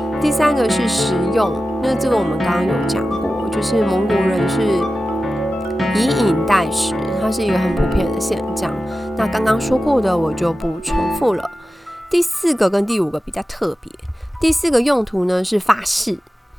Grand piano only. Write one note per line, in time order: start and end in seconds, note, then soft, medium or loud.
0.12 0.31 D3 medium
0.41 0.60 C#4 medium
0.69 0.88 F#3 medium
0.97 1.16 C#3 medium
1.83 2.01 D3 medium
2.11 2.29 C#4 medium
2.40 2.58 F#3 medium
2.69 2.86 C#3 medium
3.53 3.71 D3 medium
3.82 4.00 C#4 medium
4.10 4.28 F#3 medium
4.38 4.56 C#3 medium
5.23 5.41 D3 medium
5.79 5.98 F#3 medium
6.08 6.26 C#3 medium
6.91 7.10 D3 medium
7.48 7.67 F#3 medium
7.77 7.95 C#3 medium
8.63 8.81 D3 medium
9.19 9.37 F#3 medium
9.47 9.65 C#3 soft
10.32 10.50 D3 soft
10.87 11.14 E3 medium